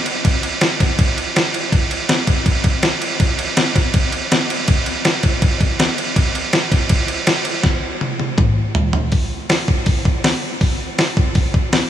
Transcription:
0.06 crash medium
0.25 kick loud
0.25 crash medium
0.43 crash medium
0.61 snare loud
0.61 crash medium
0.80 kick medium
0.80 snare soft
0.80 crash medium
0.99 kick loud
0.99 crash medium
1.18 crash medium
1.36 snare loud
1.36 crash medium
1.54 crash medium
1.72 kick loud
1.72 crash medium
1.91 crash medium
2.09 snare loud
2.09 crash medium
2.27 kick medium
2.27 crash medium
2.46 kick loud
2.46 crash medium
2.64 kick medium
2.64 crash medium
2.83 snare loud
2.83 crash medium
3.02 crash medium
3.20 kick loud
3.20 crash medium
3.39 crash medium
3.57 snare loud
3.57 crash loud
3.76 kick medium
3.76 snare soft
3.76 crash medium
3.94 kick loud
3.94 crash loud
4.12 crash medium
4.32 snare loud
4.32 crash medium
4.50 crash medium
4.68 kick loud
4.68 crash medium
4.86 crash medium
5.05 snare loud
5.05 crash medium
5.23 kick medium
5.23 crash medium
5.42 kick loud
5.42 crash medium
5.61 kick medium
5.61 crash medium
5.79 snare loud
5.79 crash medium
5.98 crash medium
6.16 kick loud
6.16 crash medium
6.35 crash medium
6.53 snare loud
6.53 crash medium
6.72 kick medium
6.72 snare soft
6.72 crash medium
6.89 kick loud
6.89 crash loud
7.08 crash medium
7.27 snare loud
7.27 crash loud
7.45 crash medium
7.63 kick loud
7.63 snare medium
8.01 high tom medium
8.20 high tom medium
8.38 kick loud
8.38 mid tom loud
8.75 floor tom loud
8.93 floor tom loud
9.12 kick loud
9.12 open hi-hat medium
9.50 snare loud
9.50 open hi-hat medium
9.68 kick medium
9.86 kick loud
9.86 open hi-hat medium
10.05 kick medium
10.24 snare loud
10.24 open hi-hat medium
10.61 kick medium
10.61 open hi-hat medium
10.98 snare loud
10.98 open hi-hat medium
11.17 kick medium
11.35 kick loud
11.35 open hi-hat medium
11.54 kick medium
11.73 snare loud
11.73 open hi-hat soft

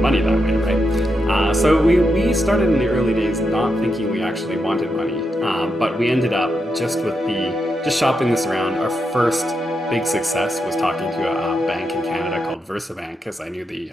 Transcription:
0.00 4.06 A1 medium
0.00 4.13 A3 medium
0.00 12.54 E4 medium
0.00 6.48 G#4 medium
0.00 12.54 B4 medium
0.00 4.12 C#5 medium
4.60 12.54 D5 medium
5.81 12.54 F#5 medium
7.23 12.54 G#5 medium

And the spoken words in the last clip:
money that way, right? Uh, so we we started in the early days not thinking we actually wanted money, um, but we ended up just with the just shopping this around. Our first big success was talking to a, bank in Canada called VersaBank because I knew the